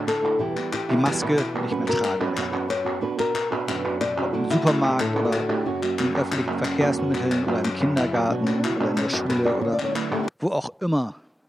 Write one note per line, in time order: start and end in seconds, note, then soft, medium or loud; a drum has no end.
0.00 0.38 A2 medium
0.00 0.38 D3 medium
0.00 0.40 A3 soft
0.07 0.39 A4 loud
0.07 muted nylon-string guitar stroke medium
0.07 clap medium
0.23 0.39 A3 soft
0.23 0.39 D4 soft
0.23 0.39 E4 soft
0.23 0.38 E4 soft
0.23 clap soft
0.39 0.55 E2 medium
0.39 0.55 B2 medium
0.39 1.71 E3 medium
0.39 0.55 E3 medium
0.39 0.56 G3 medium
0.39 0.56 B3 medium
0.39 0.55 E4 medium
0.39 0.72 G4 loud
0.56 0.72 E3 soft
0.56 0.72 G3 soft
0.56 0.72 B3 soft
0.56 0.72 E4 soft
0.56 0.89 E4 soft
0.56 clap medium
0.72 1.05 G4 loud
0.72 muted nylon-string guitar stroke medium
0.72 clap medium
0.89 1.05 E3 soft
0.89 1.05 G3 soft
0.89 1.05 B3 soft
0.89 1.05 E4 soft
0.89 1.38 E4 soft
0.89 clap soft
1.05 1.21 E2 medium
1.05 1.71 B2 medium
1.05 1.21 B2 medium
1.05 1.22 E3 medium
1.05 1.22 G3 medium
1.05 1.22 B3 medium
1.05 1.21 E4 medium
1.05 1.22 G4 medium
1.05 clap medium
1.22 1.37 E3 soft
1.22 1.37 G3 soft
1.22 1.37 B3 soft
1.22 1.38 E4 soft
1.22 1.71 B4 medium
1.22 clap soft
1.38 1.70 E4 soft
1.38 muted nylon-string guitar stroke medium
1.38 clap medium
1.54 1.70 E3 soft
1.54 1.70 G3 soft
1.54 1.70 B3 soft
1.54 1.70 E4 soft
1.54 clap soft
1.70 1.86 F#2 medium
1.70 2.35 F#2 medium
1.70 1.87 B2 medium
1.70 1.87 F#3 medium
1.70 1.87 B3 medium
1.70 1.87 C#4 medium
1.70 1.86 F#4 medium
1.70 1.88 B4 loud
1.87 2.03 F#3 soft
1.87 2.03 B3 soft
1.87 2.03 C#4 soft
1.87 2.03 F#4 soft
1.87 2.21 A#4 loud
1.87 clap medium
2.03 muted nylon-string guitar stroke soft
2.03 clap medium
2.20 2.36 F#3 soft
2.20 2.36 B3 soft
2.20 2.36 C#4 medium
2.20 2.36 F#4 medium
2.20 2.70 B4 loud
2.20 clap medium
2.36 2.52 F#2 medium
2.36 3.02 F#2 medium
2.36 2.53 B2 medium
2.36 2.53 F#3 medium
2.36 2.52 B3 medium
2.36 2.52 C#4 medium
2.36 2.51 F#4 medium
2.36 clap loud
2.52 2.68 F#3 soft
2.52 2.68 B3 soft
2.52 2.68 C#4 soft
2.52 2.68 F#4 soft
2.52 3.35 F#4 medium
2.52 clap medium
2.68 3.02 C#5 loud
2.68 muted nylon-string guitar stroke medium
2.68 clap medium
2.85 3.01 F#3 soft
2.85 3.00 B3 soft
2.85 3.01 C#4 soft
2.85 3.01 F#4 medium
2.85 clap soft
3.01 3.17 B2 medium
3.01 3.68 B2 medium
3.01 3.18 D3 medium
3.01 3.18 B3 medium
3.01 3.17 D4 medium
3.01 3.16 F#4 medium
3.01 3.19 B4 loud
3.17 3.33 B3 soft
3.17 3.34 D4 soft
3.17 3.33 F#4 medium
3.17 3.52 A#4 loud
3.17 clap medium
3.34 3.86 F#4 medium
3.34 muted nylon-string guitar stroke medium
3.34 clap medium
3.51 3.67 B3 soft
3.51 3.67 D4 soft
3.51 3.67 F#4 medium
3.51 4.01 B4 loud
3.51 clap medium
3.67 4.34 F#2 medium
3.67 3.83 B2 medium
3.67 3.84 D3 medium
3.67 3.84 B3 medium
3.67 3.84 D4 medium
3.67 3.83 F#4 medium
3.67 clap loud
3.85 4.00 B3 soft
3.85 4.00 D4 soft
3.85 4.00 F#4 soft
3.85 4.33 F#4 medium
3.85 clap medium
4.00 4.17 B2 medium
4.00 4.33 D5 loud
4.00 muted nylon-string guitar stroke medium
4.00 clap medium
4.17 4.34 C#3 medium
4.17 4.34 B3 soft
4.17 4.33 D4 soft
4.17 4.33 F#4 soft
4.17 clap medium
4.33 4.49 D3 medium
4.33 5.64 D3 medium
4.33 4.50 F#3 medium
4.33 4.50 A3 medium
4.33 4.49 D4 medium
4.33 4.48 E4 medium
4.33 4.83 F#4 loud
4.50 4.66 A3 soft
4.50 4.66 D4 soft
4.50 4.66 E4 soft
4.50 4.89 E4 loud
4.50 clap medium
4.67 4.99 F#3 soft
4.67 4.99 A3 soft
4.67 5.66 A3 soft
4.67 4.99 D4 soft
4.67 4.99 E4 medium
4.67 clap medium
4.84 clap medium
4.89 5.00 G4 loud
4.99 5.64 A2 medium
4.99 5.25 A4 loud
4.99 muted nylon-string guitar stroke medium
4.99 clap loud
5.16 5.49 A3 soft
5.16 5.25 C#4 medium
5.16 5.49 D4 soft
5.16 5.47 E4 soft
5.16 clap soft
5.25 5.49 E4 soft
5.25 5.65 F#4 loud
5.33 clap medium
5.49 5.66 A3 soft
5.49 5.65 D4 soft
5.49 5.65 E4 medium
5.49 5.66 G4 loud
5.49 clap medium
5.65 6.96 F#2 medium
5.65 5.81 F#2 medium
5.65 5.81 C#3 medium
5.65 5.82 F#3 medium
5.65 5.82 A#3 medium
5.65 5.81 C#4 medium
5.65 6.98 F#4 loud
5.65 5.80 F#4 medium
5.82 5.97 F#3 soft
5.82 5.98 A#3 soft
5.82 5.98 C#4 soft
5.82 5.98 F#4 soft
5.82 clap medium
5.98 6.31 F#3 soft
5.98 6.31 A#3 soft
5.98 6.31 C#4 soft
5.98 6.32 F#4 soft
5.98 clap medium
6.16 clap medium
6.31 6.96 C#3 medium
6.31 muted nylon-string guitar stroke medium
6.31 clap loud
6.47 6.81 F#3 soft
6.47 6.80 A#3 soft
6.47 6.80 C#4 soft
6.47 6.80 C#4 medium
6.47 6.79 F#4 soft
6.47 clap medium
6.65 clap medium
6.80 6.97 F#3 soft
6.80 6.97 A#3 soft
6.80 6.97 C#4 soft
6.80 6.97 F#4 soft
6.80 clap soft
6.97 7.13 F#2 medium
6.97 8.30 F#2 medium
6.97 7.13 B2 medium
6.97 7.14 F#3 medium
6.97 7.14 B3 medium
6.97 7.31 C#4 soft
6.97 7.14 C#4 medium
6.97 7.13 F#4 medium
7.14 7.29 F#3 soft
7.14 7.29 B3 soft
7.14 7.30 C#4 soft
7.14 7.30 F#4 soft
7.14 clap medium
7.30 7.46 F#3 soft
7.30 7.46 B3 soft
7.30 7.46 C#4 soft
7.30 7.45 F#4 soft
7.30 clap medium
7.46 8.47 F#3 medium
7.46 7.62 F#3 soft
7.46 7.63 B3 soft
7.46 7.63 C#4 soft
7.46 7.64 F4 medium
7.46 7.63 F#4 soft
7.46 clap soft
7.63 7.97 F#4 medium
7.63 muted nylon-string guitar stroke medium
7.63 clap medium
7.80 8.28 C#3 medium
7.80 7.97 C#4 soft
7.80 clap soft
7.97 8.14 E4 medium
7.97 clap medium
8.13 8.30 F#3 soft
8.13 8.30 B3 soft
8.13 8.29 C#4 soft
8.13 8.30 C#4 medium
8.13 8.29 F#4 soft
8.13 clap soft
8.30 8.46 B2 medium
8.30 9.13 B2 medium
8.30 8.46 D3 medium
8.30 8.47 B3 medium
8.30 8.41 D4 medium
8.30 8.46 D4 medium
8.30 8.45 F#4 medium
8.42 8.53 C#4 medium
8.42 8.62 F#4 soft
8.47 8.79 B3 soft
8.47 8.62 B3 soft
8.47 8.62 D4 soft
8.47 clap medium
8.54 8.64 D4 medium
8.62 8.79 D3 soft
8.62 8.79 B3 soft
8.62 8.79 D4 soft
8.62 8.80 E4 loud
8.62 8.78 F#4 soft
8.62 clap medium
8.79 9.61 B3 medium
8.79 8.95 B3 soft
8.79 8.95 D4 soft
8.79 8.97 D4 medium
8.79 8.95 F#4 soft
8.79 clap soft
8.96 9.13 C#4 medium
8.96 muted nylon-string guitar stroke medium
8.96 clap medium
9.13 9.61 F#2 medium
9.13 9.29 F#4 medium
9.13 clap soft
9.28 9.45 B2 medium
9.28 9.45 B4 loud
9.28 clap medium
9.45 9.62 C#3 medium
9.45 9.62 B3 soft
9.45 9.62 D4 soft
9.45 9.61 F#4 soft
9.45 9.62 D5 loud
9.45 clap medium
9.61 10.29 D3 medium
9.61 9.73 C#5 loud
9.61 muted nylon-string guitar stroke medium
9.73 9.84 D5 loud
9.79 9.84 F#3 soft
9.79 9.85 A3 soft
9.79 9.85 D4 soft
9.79 9.85 E4 soft
9.79 clap medium
9.84 9.89 F#3 medium
9.84 9.89 A3 medium
9.84 9.89 D4 medium
9.84 9.90 E4 medium
9.84 9.95 C#5 medium
9.90 9.94 F#3 medium
9.90 9.94 A3 medium
9.90 9.94 D4 medium
9.90 9.94 E4 medium
9.94 10.11 D3 medium
9.94 10.11 F#3 medium
9.94 10.11 A3 medium
9.94 10.11 D4 medium
9.94 10.10 E4 medium
9.94 10.12 B4 medium
9.94 clap medium
10.11 10.17 F#3 soft
10.11 10.29 A3 medium
10.11 10.18 A3 medium
10.11 10.14 D4 soft
10.11 10.18 D4 medium
10.11 10.14 E4 soft
10.11 10.28 G4 loud
10.11 clap medium
10.15 10.22 F#3 medium
10.15 10.22 A3 medium
10.15 10.19 E4 medium
10.19 10.27 F#3 medium
10.19 10.23 D4 medium
10.19 10.23 E4 medium
10.23 10.27 A3 medium
10.23 10.27 D4 medium
10.23 10.27 E4 medium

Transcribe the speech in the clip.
die Maske nicht mehr tragen werde. Ob im Supermarkt oder in den öffentlichen Verkehrsmitteln oder im Kindergarten oder in der Schule oder wo auch immer,